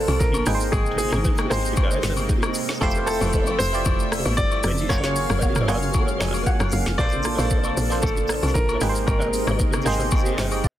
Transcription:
Already playing: C3 F3 A#3 D4 F4 A4 C5
0.08 C2, high agogo, shaker
0.20 A#1 A#4, kick, shaker
0.34 high agogo, shaker
0.46 G#1 G#3 A#3 D#4 G#4 B4 G5, cross-stick, open hi-hat, shaker
0.54 C5
0.60 shaker
0.72 G#1 G#4, kick, high agogo, shaker
0.86 shaker
0.98 G#4, open hi-hat, shaker
1.12 G#1, cross-stick, high agogo, shaker
1.24 kick, shaker
1.38 cross-stick, high agogo, shaker
1.50 G#1 A#3 D#4 G4 G#4 C5, cross-stick, open hi-hat, shaker
1.65 shaker
1.76 kick, high agogo, shaker
1.91 shaker
2.03 G1, snare, open hi-hat, shaker
2.16 high agogo, shaker
2.29 kick, shaker
2.43 cross-stick, high agogo, shaker
2.55 open hi-hat, shaker
2.69 snare, shaker
2.81 F1 F3 A3 E4 F4 G4 C5 E5, kick, high agogo, shaker
2.95 shaker
3.06 A4, cross-stick, open hi-hat, shaker
3.20 F1 A3 E4 F4 G4 B4, high agogo, shaker
3.29 C5
3.33 kick, shaker
3.46 high agogo, shaker
3.59 F1 C5, open hi-hat, shaker
3.72 A3 E4 F4 G4 D5, shaker
3.85 F1, kick, high agogo, shaker
3.99 shaker
4.12 cross-stick, open hi-hat, shaker
4.25 A1, high agogo, shaker
4.37 G1 D5, kick, shaker
4.51 high agogo, shaker
4.63 F1, cross-stick, open hi-hat, shaker
4.78 shaker
4.89 F#1 C#3 F#3 G#3 A#3 F4 F#4 G#4 C5 C#5 F5, kick, high agogo, shaker
4.98 C#5
5.03 snare, shaker
5.16 open hi-hat, shaker
5.30 F#1, cross-stick, high agogo, shaker
5.42 kick, low woodblock, shaker
5.55 cross-stick, mid tom, high agogo, shaker
5.68 F#1 A#3 F4 F#4 G#4 C#5, cross-stick, open hi-hat, shaker
5.82 shaker
5.94 kick, high agogo, shaker
6.08 shaker
6.21 F1 G#5, cross-stick, snare, open hi-hat, shaker
6.34 high agogo, shaker
6.46 F#5, kick, low woodblock, shaker
6.60 F#1, cross-stick, high agogo, shaker
6.72 F#1 F5, open hi-hat, shaker
6.86 F1, snare, shaker
6.98 A#1 C3 F3 A#3 D4 F4 A4 C5 D5, kick, high agogo, shaker
7.12 shaker
7.25 cross-stick, open hi-hat, shaker
7.38 A#1 A#3 D4 F4 A4 C5, high agogo, shaker
7.50 kick, shaker
7.64 high agogo, shaker
7.77 A#1, open hi-hat, shaker
7.90 A#3 D4 F4 A4 C5, shaker
8.02 A1 A4, kick, high agogo, shaker
8.17 shaker
8.29 cross-stick, open hi-hat, shaker
8.43 C2, high agogo, shaker
8.54 A#1 A#4, kick, shaker
8.69 high agogo, shaker
8.81 G#1 C3 G#3 A#3 D#4 G4 G#4 B4, cross-stick, open hi-hat, shaker
8.89 C5
8.95 shaker
9.07 G#1 A#4, kick, high agogo, shaker
9.21 shaker
9.33 open hi-hat, shaker
9.47 G#1, cross-stick, high agogo, shaker
9.59 kick, shaker
9.73 cross-stick, high agogo, shaker
9.85 G#1 A#3 D#4 G4 G#4 C5, cross-stick, open hi-hat, shaker
10.00 shaker
10.11 kick, high agogo, shaker
10.26 shaker
10.38 G1 A#4 G5, snare, open hi-hat, shaker
10.51 G4 D#5, high agogo, shaker
10.64 kick, shaker

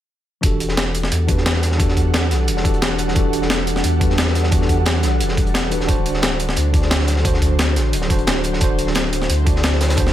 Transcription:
0.41 E1 E3 G3 D4 F#4 G4 A4 F#5, kick, closed hi-hat
0.46 A4
0.60 closed hi-hat
0.69 snare
0.77 snare, closed hi-hat
0.94 closed hi-hat
1.03 snare
1.12 E2, closed hi-hat
1.26 E3 D4 F#4 G4, kick, closed hi-hat
1.31 B4
1.38 snare
1.46 snare, closed hi-hat
1.54 snare
1.62 snare, closed hi-hat
1.72 snare
1.77 E3 D4 F#4 G4, kick, closed hi-hat
1.82 A4
1.89 snare
1.97 kick, closed hi-hat
2.14 snare, closed hi-hat
2.31 B1, snare, closed hi-hat
2.48 E1, closed hi-hat
2.57 snare
2.63 E3 D4 F#4 G4, kick, closed hi-hat
2.67 A4
2.74 closed hi-hat
2.82 snare, closed hi-hat
2.98 closed hi-hat
3.08 snare
3.14 E1 E3 D4 F#4 G4, kick, closed hi-hat
3.18 A4
3.33 closed hi-hat
3.42 snare
3.50 snare, closed hi-hat
3.67 closed hi-hat
3.76 snare
3.84 E2, closed hi-hat
3.99 E3 D4 F#4 G4, kick, closed hi-hat
4.03 B4
4.10 snare
4.18 snare, closed hi-hat
4.27 snare
4.35 snare, closed hi-hat
4.44 snare
4.50 E3 D4 F#4 G4, kick, closed hi-hat
4.54 A4
4.62 snare
4.69 kick, closed hi-hat
4.86 snare, closed hi-hat
5.03 B1, snare, closed hi-hat
5.20 E1, closed hi-hat
5.29 snare
5.37 kick, closed hi-hat
5.47 closed hi-hat
5.54 snare, closed hi-hat
5.70 D1 E3 D4 F#4 G4 B4, closed hi-hat
5.80 D1, snare
5.86 D1 D3 F#3 D4 F#4 C5, kick, closed hi-hat
5.91 C5
6.06 closed hi-hat
6.14 snare
6.22 snare, closed hi-hat
6.39 closed hi-hat
6.49 snare
6.56 D2, closed hi-hat
6.72 D3 D4 F#4, kick, closed hi-hat
6.76 D5
6.82 snare
6.91 snare, closed hi-hat
7.00 snare
7.08 snare, closed hi-hat
7.16 snare
7.23 D3 D4 F#4, kick, closed hi-hat
7.27 C5
7.34 snare
7.42 kick, closed hi-hat
7.59 snare, closed hi-hat
7.76 A1, snare, closed hi-hat
7.93 D1, closed hi-hat
8.02 snare
8.08 D3 D4 F#4, kick, closed hi-hat
8.12 C5
8.18 closed hi-hat
8.27 snare, closed hi-hat
8.44 closed hi-hat
8.53 snare
8.59 D1 D3 D4 E4 F#4, kick, closed hi-hat
8.64 C5
8.78 closed hi-hat
8.87 snare
8.95 snare, closed hi-hat
9.13 closed hi-hat
9.22 snare
9.30 D2, closed hi-hat
9.44 D3 D4 F#4, kick, closed hi-hat
9.49 D5
9.56 snare
9.63 snare, closed hi-hat
9.73 snare
9.81 snare, closed hi-hat
9.89 snare, closed hi-hat
9.95 D3 D4 F#4, kick, closed hi-hat
10.00 C5
10.07 snare

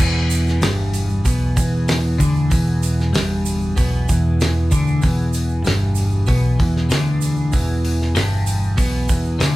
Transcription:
0.00 E1 E2 B2 E3 B3 G#4, kick, crash
0.30 open hi-hat, shaker
0.46 snare, shaker
0.62 G1 G2, snare, open hi-hat, shaker
0.94 open hi-hat, shaker
1.09 shaker
1.25 B1 B2, kick, open hi-hat, shaker
1.56 E1 E2, kick, open hi-hat, shaker
1.88 snare, open hi-hat, shaker
2.18 D2 D3, kick, open hi-hat, shaker
2.36 shaker
2.50 E1 E2, kick, open hi-hat, shaker
2.83 open hi-hat, shaker
2.99 snare, shaker
3.13 G1 G2, snare, open hi-hat, shaker
3.45 open hi-hat, shaker
3.61 shaker
3.76 B1 B2, kick, open hi-hat, shaker
4.09 E1 E2, kick, open hi-hat, shaker
4.40 snare, open hi-hat, shaker
4.71 D2 D3, kick, open hi-hat, shaker
4.87 shaker
5.02 E1 E2, kick, open hi-hat, shaker
5.33 open hi-hat, shaker
5.49 shaker
5.64 G1 G2, snare, open hi-hat, shaker
5.95 open hi-hat, shaker
6.11 shaker
6.26 B1 B2, kick, open hi-hat, shaker
6.59 E1 E2, kick, open hi-hat
6.76 snare
6.90 D2 D3, snare, open hi-hat, shaker
7.21 open hi-hat, shaker
7.37 shaker
7.52 E1 E2, kick, open hi-hat, shaker
7.85 open hi-hat
8.02 snare
8.15 G1 G2, snare, open hi-hat, shaker
8.46 open hi-hat, shaker
8.63 shaker
8.77 B1 B2, kick, open hi-hat, shaker
9.08 E1 E2, kick, open hi-hat, shaker
9.25 shaker
9.39 D2 D3, snare, open hi-hat, shaker

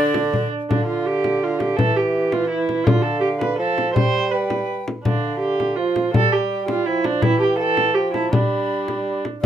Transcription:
Already playing: D3 D4 D5
0.14 frame drum
0.34 frame drum
0.69 D3 D4 F5, frame drum
0.86 F4
1.06 G4
1.24 frame drum
1.43 F4 F5
1.60 G4, frame drum
1.77 E3 A4 E5, frame drum
1.96 G4
2.32 F4, frame drum
2.50 E4 E5
2.69 frame drum
2.84 D3 F4 F5, frame drum
3.03 A4
3.21 G4
3.40 B4, frame drum
3.58 F3 A4 F5
3.78 frame drum
3.94 G3 C5 G5, frame drum
4.32 B4 G5
4.50 frame drum
4.88 frame drum
5.04 D3 D4 F5, frame drum
5.40 G4
5.60 frame drum
5.76 F3 F4 F5
5.96 frame drum
6.13 G3 A4 G5, frame drum
6.32 G4
6.68 F4, frame drum
6.86 F3 E4
7.04 D4, frame drum
7.22 E3 E4 G5, frame drum
7.39 G4 A5
7.44 G5
7.57 A4 F5
7.61 G5
7.77 frame drum
7.94 F3 G4 G5
8.13 E4 A5, frame drum
8.32 G3 D4 B5, frame drum
8.88 frame drum
9.25 frame drum
9.42 D5

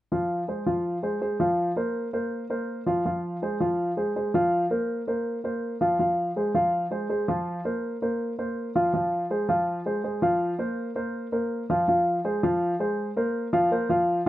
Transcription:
0.12 F3 F4 F5
0.48 G#3 G#4 C5
0.66 F3 F4 F5
1.03 G#3 G#4 C5
1.21 G#3 G#4 C5
1.40 F3 F4 F5
1.76 A#3 A#4 C5
2.13 A#3 A#4 C5
2.50 A#3 A#4 C5
2.86 F3 F4 F5
3.05 F3 F4 F5
3.42 G#3 G#4 C5
3.60 F3 F4 F5
3.97 G#3 G#4 C5
4.16 G#3 G#4 C5
4.34 F3 F4 F5
4.71 A#3 A#4 C5
5.07 A#3 A#4 C5
5.44 A#3 A#4 C5
5.81 F3 F4 F5
5.99 F3 F4 F5
6.36 G#3 G#4 C5
6.54 F3 F4 F5
6.91 G#3 G#4 C5
7.09 G#3 G#4 C5
7.28 F3 F4 F5
7.65 A#3 A#4 C5
8.02 A#3 A#4 C5
8.39 A#3 A#4 C5
8.75 F3 F4 F5
8.94 F3 F4 F5
9.30 G#3 G#4 C5
9.49 F3 F4 F5
9.86 G#3 G#4 C5
10.04 G#3 G#4 C5
10.22 F3 F4 F5
10.59 A#3 A#4 C5
10.95 A#3 A#4 C5
11.32 A#3 A#4 C5
11.70 F3 F4 F5
11.88 F3 F4 F5
12.24 G#3 G#4 C5
12.43 F3 F4 F5
12.80 G#3 G#4 C5
13.16 A#3 A#4 C5
13.53 F3 F4 F5
13.71 A#3 A#4 C5
13.89 F3 F4 F5

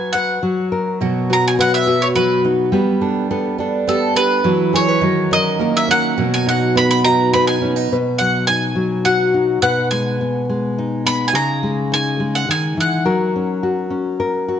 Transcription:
Already playing: F#3 B4 G#5
0.13 B4 F#5
0.43 F#3
0.72 A#4
1.01 B2 F#3
1.30 B3 F#4 A#5
1.48 G#5
1.59 F#3 B4 F#5
1.74 E5
1.87 B3 F#4
2.02 C#5
2.16 F#3 F#4 B4
2.44 B3 D#4
2.72 G3 B3
3.01 D4 A4
3.31 B3 A4
3.58 D4 A4
3.87 B3 G4 A4
4.15 D4 G4 B4
4.44 E3 F#3
4.73 C#4 G#4 C#5
4.88 B4
5.01 D#3 F#3
5.31 C#4 A#4 D#5
5.59 A#3 A#4
5.77 E5
5.88 C#4 A#4 F#5
6.18 B2 F#3
6.34 G#5
6.46 D#4 F#4 F#5
6.75 B3 B4 B5
6.91 B5
7.04 D#4 F#4 A#5
7.33 B3 B4 B5
7.47 G#5
7.62 C#4 D#4
7.76 D#4
7.92 B2 B4
8.18 F#3 F#5
8.47 D#4 G#5
8.75 F#3
9.05 F#4 F#5
9.34 D#4
9.62 B2 B4 F#5
9.91 G#3 G#5
10.21 B3
10.49 G#3
10.78 D#4
11.06 B3 B5
11.28 G#5
11.33 C#3 G#4 A#5
11.63 G#3
11.92 D#4 G#5
12.20 G#3
12.35 F#5
12.49 D#3 G#5
12.77 E3 F#5
13.05 F#3 A#4
13.36 C#4
13.63 F#4
13.90 C#4
14.20 A#4
14.48 F#4

